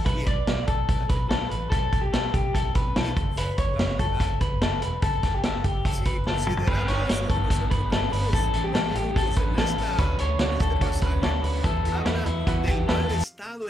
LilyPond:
<<
  \new Staff \with { instrumentName = "Clean electric guitar" } { \time 4/4 \key fis \phrygian \tempo 4 = 145 b'8 d''4 a'4 b'8 a'8 b'8 | a'8. g'16 a'8 g'8 a'8 b'8 a'4 | b'8 cis''4 a'4 b'8 a'8 b'8 | a'8. g'16 a'8 g'8 a'8 b'8 a'4 |
b'8 cis''4 a'4 b'8 a'8 b'8 | a'8. g'16 a'8 g'8 a'8 b'8 a'4 | b'8 cis''4 a'4 b'8 a'8 b'8 | a'8. fis'16 e'8 e'8 fis'8 g'8 a'4 | }
  \new Staff \with { instrumentName = "Reed electric piano" } { \time 4/4 \key fis \phrygian r1 | r1 | r1 | r1 |
r1 | r1 | <d' fis' cis''>8. r16 <d' fis' cis''>8. r16 <d' fis' cis''>8. r16 <d' fis' cis''>8. r16 | <e' a' b'>8. r16 <e' a' b'>8. r16 <e' a' b'>8. r16 <e' a' b'>8. r16 | }
  \new Staff \with { instrumentName = "Overdriven electric guitar" } { \time 4/4 \key fis \phrygian r1 | r1 | r1 | r1 |
<g b d' a'>8 <b d' a'>8 <g b d' a'>8 <b d' a'>8 <g b d' a'>8 <b d' a'>8 <g b d' a'>8 <b d' a'>8 | <a, e g a cis' a'>8 <g a cis' a'>8 <g a cis' a'>8 <g a cis' a'>8 <a, e g a cis' a'>8 <g a cis' a'>8 <g a cis' a'>8 <g a cis' a'>8 | <d fis a cis' a'>8 <a cis' a'>8 <fis a cis' a'>8 <a cis' a'>8 <d fis a cis' a'>8 <a cis' a'>8 <fis a cis' a'>8 <a cis' a'>8 | <e b e' a'>8 <b e' a'>8 <e b e' a'>8 <b e' a'>8 <e b e' a'>8 <b e' a'>8 <e b e' a'>8 <b e' a'>8 | }
  \new Staff \with { instrumentName = "Fingered electric bass" } { \clef bass \time 4/4 \key fis \phrygian b,,8 b,,8 b,,8 b,,8 b,,8 b,,8 b,,8 a,,8 | b,,8 b,,8 b,,8 b,,8 b,,8 b,,8 b,,8 fis,,8~ | fis,,8 fis,,8 fis,,8 fis,,8 fis,,8 fis,,8 fis,,8 e,,8 | fis,,8 fis,,8 fis,,8 fis,,8 fis,,8 fis,,8 fis,,8 fis,,8 |
g,,8 g,,8 g,,8 g,,8 g,,8 g,,8 g,,8 g,,8 | a,,8 a,,8 a,,8 a,,8 a,,8 a,,8 a,,8 a,,8 | d,8 d,8 d,8 d,8 d,8 d,8 d,8 d,8 | e,8 e,8 e,8 e,8 e,8 e,8 e,8 e,8 | }
  \new DrumStaff \with { instrumentName = "Drums" } \drummode { \time 4/4 <hh bd>8 <hh bd>8 <hh sn>8 <hh bd>8 <hh bd>8 <hh bd>8 <hh sn>8 hh8 | <hh bd>8 <hh bd>8 <hh sn>8 <hh bd>8 <hh bd>8 <hh bd>8 <hh sn>8 <hh bd>8 | hh8 <hh bd>8 <hh sn>8 <hh bd>8 <hh bd>8 <hh bd>8 <hh sn>8 hh8 | <hh bd>8 <hh bd sn>8 <hh sn>8 <hh bd>8 <hh bd>8 <hh bd>8 sn8 toml16 tomfh16 |
<cymc bd>8 <hh sn>8 <hh sn>8 <hh bd>8 <hh bd>8 <hh bd>8 <hh sn>8 hho8 | <hh bd>8 hh8 <hh sn>8 hh8 <hh bd>8 <hh bd>8 <hh sn>8 hho8 | <hh bd>8 hh8 <hh sn>8 <hh bd>8 <hh bd>8 <hh bd>8 <hh sn>8 hho8 | <hh bd>8 hh8 <hh sn>8 hh8 <hh bd>8 <hh bd>8 <hh sn>8 hho8 | }
>>